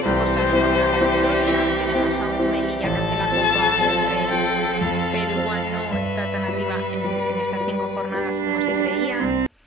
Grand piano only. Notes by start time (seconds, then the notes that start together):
0.05 C2
0.52 C4 E4 C5
1.01 C4 E4 C5
1.47 C4 E4 C5
1.94 C4 E4 C5
2.39 C4 E4 C5
2.84 A1
3.31 C4 F4 C5
3.81 C4 F4 C5
4.30 C4 F4 C5
4.81 F2
5.36 C4 A4 C5
5.91 G2
6.48 G3 G4 B4
7.04 G3 G4 B4
7.60 G3 G4 B4
8.14 G3 G4 B4
8.67 G3 G4 B4
9.21 C2